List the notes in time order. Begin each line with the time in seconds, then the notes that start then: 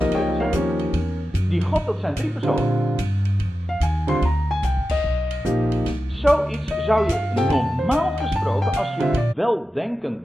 Already playing: C2 F3 A#3 D#4 G4
0.00 A#4 D#5
0.11 C#2 G4 C#5 D#5 G5, ride
0.40 F4 A#4 C#5 F5
0.52 D#2 F3 A#3 D#4 G4 A#4 C#5, hi-hat pedal, ride
0.56 C#4
0.79 ride
0.93 E2, ride
1.34 F#2, hi-hat pedal, ride
1.61 ride
1.76 G2, ride
2.16 A2, hi-hat pedal, ride
2.43 D3 G3 C4 F4, ride
2.57 A#2, ride
2.98 G2, hi-hat pedal, ride
3.25 ride
3.39 F2, ride
3.69 F5
3.80 D#2 G#5, hi-hat pedal, ride
4.07 D3 G3 C4 F4 C6, ride
4.22 D2 A#5, ride
4.51 G#5
4.62 C2 G5, hi-hat pedal, ride
4.77 G#1
4.89 F1 D#5, kick, crash
5.04 B1
5.31 ride
5.45 A#1 F3 A#3 D#4 G4, hi-hat pedal
5.72 ride
5.86 C2, snare, ride
6.13 kick
6.27 D2, hi-hat pedal, ride
6.54 ride
6.68 D#2 D#5, ride
6.97 E5
7.08 G2 F5, hi-hat pedal, ride
7.36 G3 C4 F4 A4 G5, snare
7.48 F2 G#5, ride
7.53 A5
7.79 C5
7.91 D#2 D#5, hi-hat pedal, ride
8.18 G5, ride
8.32 G2, ride
8.36 A5
8.62 G5
8.73 C3 F5, hi-hat pedal, ride
9.00 D3 G3 C4 F4 E5, ride
9.13 A#2 D5, ride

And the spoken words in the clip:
zeggen ze, die God dat zijn drie personen. Zoiets zou je normaal gesproken, als je weldenkend